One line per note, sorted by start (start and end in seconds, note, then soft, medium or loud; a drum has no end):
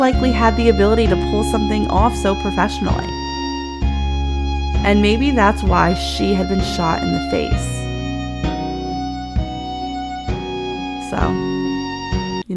0.00 0.12 F#3 soft
0.00 0.12 C#4 soft
0.00 0.13 C#4 medium
0.00 0.13 F#4 medium
0.00 0.12 A#4 medium
0.00 0.14 F#5 loud
0.12 3.78 C#2 medium
0.12 0.58 C#3 medium
0.12 0.59 G#3 medium
0.12 0.59 C#4 medium
0.12 0.58 F4 medium
0.12 0.56 G#4 medium
0.12 1.07 F5 medium
0.12 kick medium
0.57 1.04 C#4 soft
0.57 1.04 F4 medium
0.57 1.04 G#4 medium
1.04 1.51 C#3 medium
1.04 1.51 G#3 medium
1.04 1.51 C#4 medium
1.04 1.51 F4 medium
1.04 1.48 G#4 medium
1.04 1.97 G#5 medium
1.04 kick medium
1.04 snare medium
1.50 1.95 C#4 soft
1.50 1.96 F4 soft
1.50 1.97 G#4 medium
1.96 2.43 G#3 medium
1.96 2.43 C#4 medium
1.96 2.42 F4 medium
1.96 2.41 G#4 medium
1.96 2.91 G#5 loud
1.96 kick loud
2.42 2.88 C#4 soft
2.42 2.89 F4 medium
2.42 2.89 G#4 medium
2.88 3.35 C#3 medium
2.88 3.35 G#3 medium
2.88 3.36 C#4 medium
2.88 3.35 F4 medium
2.88 3.33 G#4 medium
2.88 3.83 A#5 loud
2.88 kick medium
2.88 snare loud
3.34 3.81 C#4 soft
3.34 3.81 F4 medium
3.34 3.81 G#4 medium
3.80 7.47 C#2 medium
3.80 4.27 C#3 medium
3.80 4.28 G#3 medium
3.80 4.28 C#4 medium
3.80 4.27 F4 medium
3.80 4.25 G#4 medium
3.80 5.66 G#5 medium
3.80 kick medium
4.27 4.73 C#4 soft
4.27 4.74 F4 soft
4.27 4.74 G#4 medium
4.73 5.20 C#3 medium
4.73 5.20 G#3 medium
4.73 5.21 C#4 medium
4.73 5.20 F4 medium
4.73 5.18 G#4 medium
4.73 kick medium
4.73 snare medium
5.19 5.66 C#4 soft
5.19 5.66 F4 medium
5.19 5.66 G#4 medium
5.66 6.12 G#3 medium
5.66 6.13 C#4 medium
5.66 6.13 F4 medium
5.66 6.11 G#4 medium
5.66 6.10 F5 medium
5.66 kick loud
6.12 6.59 C#4 soft
6.12 6.60 F4 soft
6.12 6.59 G#4 medium
6.12 7.55 F5 loud
6.59 7.05 C#3 medium
6.59 7.05 G#3 medium
6.59 7.06 C#4 medium
6.59 7.05 F4 medium
6.59 7.04 G#4 medium
6.59 kick medium
6.59 snare loud
7.05 7.51 C#4 soft
7.05 7.52 F4 soft
7.05 7.51 G#4 medium
7.51 11.16 B1 medium
7.51 7.97 B2 medium
7.51 7.97 D#3 medium
7.51 7.98 F#3 medium
7.51 7.98 B3 medium
7.51 7.97 C#4 medium
7.51 7.96 F#4 medium
7.51 8.47 D#5 medium
7.51 kick medium
7.97 8.43 F#3 soft
7.97 8.43 B3 soft
7.97 8.44 C#4 soft
7.97 8.43 F#4 medium
8.43 8.89 B2 medium
8.43 8.90 D#3 medium
8.43 8.90 F#3 medium
8.43 8.89 B3 medium
8.43 8.89 C#4 medium
8.43 9.36 D#4 medium
8.43 8.88 F#4 medium
8.43 9.36 F#5 medium
8.43 kick medium
8.43 snare medium
8.89 9.34 F#3 soft
8.89 9.35 B3 soft
8.89 9.36 C#4 medium
8.89 9.35 F#4 medium
9.35 9.81 F#3 medium
9.35 9.82 B3 medium
9.35 9.81 C#4 medium
9.35 10.25 D#4 medium
9.35 9.80 F#4 medium
9.35 10.31 F#5 medium
9.35 kick medium
9.81 10.26 F#3 soft
9.81 10.26 B3 soft
9.81 10.27 C#4 soft
9.81 10.27 F#4 soft
10.26 10.73 B2 medium
10.26 10.74 D#3 medium
10.26 10.74 F#3 medium
10.26 10.73 B3 medium
10.26 10.72 C#4 medium
10.26 11.22 D#4 medium
10.26 10.71 F#4 medium
10.26 11.22 G#5 loud
10.26 kick medium
10.26 snare medium
10.72 11.17 F#3 soft
10.72 11.18 B3 soft
10.72 11.18 C#4 medium
10.72 11.18 F#4 soft
11.17 12.42 F#1 medium
11.17 11.65 F#2 medium
11.17 11.65 C#3 medium
11.17 11.65 F#3 medium
11.17 11.65 A#3 medium
11.17 11.64 C#4 medium
11.17 11.63 F#4 medium
11.17 12.42 A#5 loud
11.17 kick medium
11.65 12.10 F#3 soft
11.65 12.11 A#3 soft
11.65 12.11 C#4 medium
11.65 12.11 F#4 medium
12.11 12.42 F#2 medium
12.11 12.42 C#3 medium
12.11 12.42 F#3 medium
12.11 12.42 A#3 medium
12.11 12.42 C#4 medium
12.11 12.42 F#4 medium
12.11 kick medium
12.11 snare medium